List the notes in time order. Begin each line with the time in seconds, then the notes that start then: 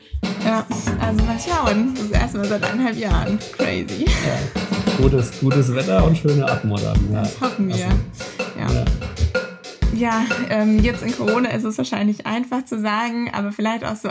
0.23 snare
0.39 snare
0.71 mid tom
0.87 floor tom
1.03 floor tom
1.18 kick, crash
1.47 closed hi-hat
1.66 cross-stick, closed hi-hat
1.95 closed hi-hat
2.14 kick, closed hi-hat
2.43 cross-stick, closed hi-hat
2.63 cross-stick, closed hi-hat
2.92 open hi-hat
3.11 kick, closed hi-hat
3.26 cross-stick
3.40 closed hi-hat
3.59 cross-stick, closed hi-hat
3.88 closed hi-hat
4.07 kick, closed hi-hat
4.36 closed hi-hat
4.55 snare
4.71 snare
4.87 snare
5.03 kick, closed hi-hat
5.18 cross-stick
5.32 closed hi-hat
5.51 cross-stick, closed hi-hat
5.80 closed hi-hat
5.99 kick, closed hi-hat
6.28 cross-stick, closed hi-hat
6.47 cross-stick, closed hi-hat
6.76 closed hi-hat
6.95 kick, closed hi-hat
7.24 closed hi-hat
7.44 cross-stick, closed hi-hat
7.72 closed hi-hat
7.91 kick, closed hi-hat
8.20 cross-stick, closed hi-hat
8.39 cross-stick, closed hi-hat
8.68 closed hi-hat
8.87 kick, closed hi-hat
9.01 cross-stick
9.16 closed hi-hat
9.35 cross-stick, closed hi-hat
9.64 closed hi-hat
9.82 kick, closed hi-hat
10.11 closed hi-hat
10.30 cross-stick, closed hi-hat
10.60 open hi-hat
10.79 kick, closed hi-hat
10.93 cross-stick
11.08 closed hi-hat
11.28 cross-stick, closed hi-hat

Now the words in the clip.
Ja, also mal schauen. Das erste Mal seit eineinhalb Jahren. Crazy. Ja. Gutes, gutes Wetter und schöne Atmo dann. Ja. Das hoffen wir. Also, ja. ja. Ja, ähm, jetzt in Corona ist es wahrscheinlich einfach zu sagen, aber vielleicht auch so